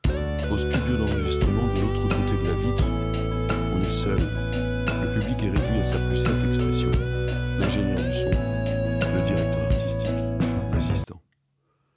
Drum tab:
HH |x-x-x-x-x-x-x-x-|x-x-x-x-x-x-x-x-|x-x-x-x-x-x-x-x-|x-x-x-x-x-x-----|
SD |----r-------r---|----r-------r---|----r-------r---|----r-------o---|
T1 |----------------|----------------|----------------|-------------o--|
T2 |----------------|----------------|----------------|--------------o-|
FT |----------------|----------------|----------------|---------------o|
BD |o-------o-------|o-------o-------|o-------o-------|o-------o-------|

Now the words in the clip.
Au studio d'enregistrement de l'autre côté de la vitre, on est seul. Le public est réduit à sa plus simple expression. L'ingénieur du son, le directeur artistique, l'assistant.